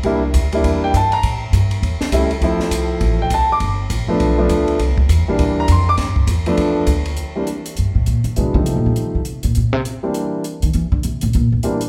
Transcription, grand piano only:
X:1
M:4/4
L:1/8
Q:"Swing" 1/4=202
K:Cmix
V:1 name="Grand piano"
z4 z g a b | z8 | z4 z g a d' | z8 |
z4 z b c' d' | z8 | z8 | z8 |
z8 | z8 |]
V:2 name="Grand piano"
[G,B,DE] z2 [G,B,DE]3 z2 | z6 [G,A,^CE] z | [F,A,CE]4- [F,A,CE] z3 | z3 [F,A,=B,D]2 [F,A,B,D]3 |
z3 [E,G,B,D]3 z2 | z3 [F,A,=B,D]3 z2 | z [E,G,B,CD] z6 | [E,^F,_A,=B,D] [=F,G,=A,C_E]4 z3 |
z3 [E,G,B,CD]3 z2 | z6 [E,G,B,CD] z |]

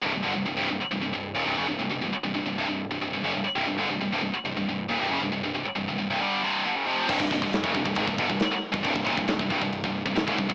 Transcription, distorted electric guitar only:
X:1
M:4/4
L:1/16
Q:1/4=136
K:Cm
V:1 name="Distorted electric guitar" clef=bass
[C,,G,,] [C,,G,,] [G,,D,] [C,,G,,] [C,,G,,] [C,,G,,] [C,,G,,] z [C,,G,,] [C,,G,,] [C,,G,,]2 [E,,B,,] [C,,G,,] [^F,,_D,] [C,,G,,] | [C,,G,,] [C,,G,,] [C,,G,,] z [C,,G,,] [C,,G,,] [C,,G,,] [C,,G,,] [C,,G,,]2 [C,,G,,] [C,,G,,] [C,,G,,] [^F,,_D,] [C,,G,,] z | [C,,G,,] [C,,G,,] [G,,D,] [C,,G,,] [C,,G,,] [C,,G,,] [C,,G,,] z [C,,G,,] [C,,G,,] [C,,G,,]2 [E,,B,,] [C,,G,,] [^F,,_D,] [C,,G,,] | [C,,G,,] [C,,G,,] [C,,G,,] z [C,,G,,] [C,,G,,] [C,,G,,] [C,,G,,] [G,,D,G,]2 [C,,G,,C,]2 [G,,D,] [^F,,_D,] [=F,,C,F,]2 |
[C,,G,,] [C,,G,,] [C,,G,,] [C,,G,,]2 [^F,,_D,] [C,,G,,] [C,,G,,] [A,,E,] [C,,G,,] [G,,=D,] [C,,G,,] z3 [C,,G,,] | [C,,G,,] [C,,G,,] [E,,B,,] [C,,G,,] [C,,G,,] [C,,G,,] [C,,G,,] [C,,G,,]2 [C,,G,,]2 [C,,G,,] [C,,G,,] [_D,,A,,] [C,,G,,] [C,,G,,] |]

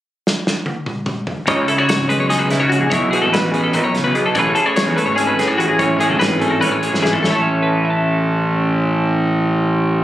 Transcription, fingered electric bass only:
X:1
M:7/8
L:1/16
Q:1/4=146
K:Alyd
V:1 name="Fingered electric bass" clef=bass
z12 z2 | C,,2 z3 G,,, z B,,,3 C,3 _B,,, | B,,,2 B,, A,,,4- A,,, B,, B,,,2 B,,,3 | A,,,2 z3 E,, z G,,,3 A,,3 A,,,- |
A,,,2 A,, G,,,4- G,,, A,, A,,,2 G,,,3 | A,,,12- A,,,2- | A,,,12- A,,,2 |]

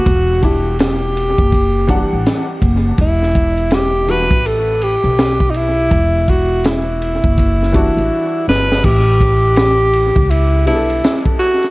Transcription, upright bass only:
X:1
M:4/4
L:1/16
Q:"Swing 16ths" 1/4=82
K:Em
V:1 name="Upright bass" clef=bass
E,,,6- E,,, F,,,4 A,,, z2 F,,,2 | E,,,6- E,,, A,,,4 B,,,4- B,,, | E,,,6- E,,, F,,,4 A,,, z2 G,,,2 | A,,,6- A,,, ^C,,3 B,,,2 z4 |]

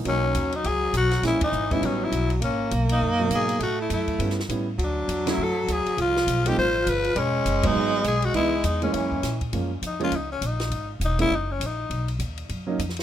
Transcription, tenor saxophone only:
X:1
M:4/4
L:1/8
Q:"Swing" 1/4=203
K:B
V:1 name="Tenor saxophone"
C3 D G2 F2 | E D2 E C E2 z | C2 z D3 G2 | F E E3 z3 |
=D3 E =A2 G2 | =F3 =G =c2 B2 | C3 D3 G F | E2 D C4 z |
[K:F#] z2 D E D C D2- | D z D =E D C D2- | D z6 z |]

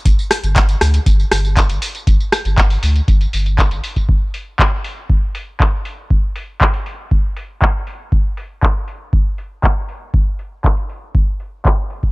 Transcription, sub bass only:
X:1
M:4/4
L:1/16
Q:1/4=119
K:Cm
V:1 name="Sub bass" clef=bass
G,,, z2 G,,,3 D,, z G,,, z G,,,3 G,,, z2 | G,,, z2 G,,,3 D,, z G,,, z G,,,3 G,,, z2 | z16 | z16 |
z16 | z16 |]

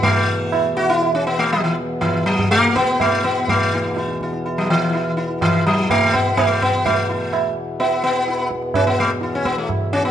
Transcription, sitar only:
X:1
M:7/4
L:1/16
Q:1/4=124
K:none
V:1 name="Sitar"
z4 E2 z16 z6 | z2 E2 E2 E2 E2 z2 E2 E2 z12 | z2 E2 E2 z6 E2 z6 E2 z6 |]
V:2 name="Sitar"
A,6 ^F E2 ^C B, A, ^F, E, z2 E,2 F,2 A,2 B,2 A,2 B,2 | A,6 z3 ^F, E,4- E, z E,2 F,2 A,2 B,2 A,2 B,2 | A,6 z2 B,2 B,4 z2 ^C B, A, z2 C B, A, z2 C B, |]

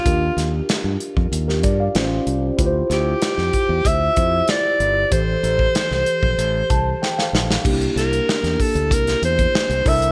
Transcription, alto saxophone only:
X:1
M:4/4
L:1/8
Q:1/4=95
K:Cmix
V:1 name="Alto saxophone"
F2 z6 | z G3 e2 d2 | c6- c z | z B2 A B c2 e |]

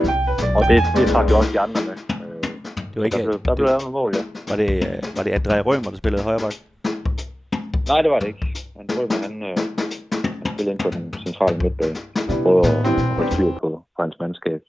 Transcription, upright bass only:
X:1
M:4/4
L:1/8
Q:"Swing" 1/4=176
K:Ephr
V:1 name="Upright bass" clef=bass
C,,2 B,,,2 E,,2 C,,2 | [K:C] z8 | z8 | z8 |
z8 | z8 | z8 | z8 |
z8 | C,2 A,,2 B,, z E,,2 |]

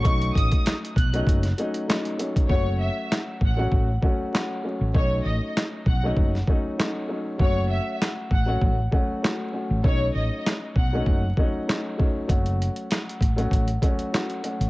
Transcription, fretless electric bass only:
X:1
M:4/4
L:1/16
Q:"Swing 16ths" 1/4=98
K:F#dor
V:1 name="Fretless electric bass" clef=bass
B,,,2 A,,, z3 B,,,2 F,,,2 z6 | F,,,3 z3 A,,,2 A,,,2 z4 z A,,, | B,,,2 A,,, z3 B,,,2 F,,,2 z6 | F,,,3 z3 A,,,2 A,,,2 z4 z A,,, |
B,,,2 A,,, z3 B,,,2 F,,,2 z6 | F,,,3 z3 A,,,2 A,,,2 z4 z A,,, |]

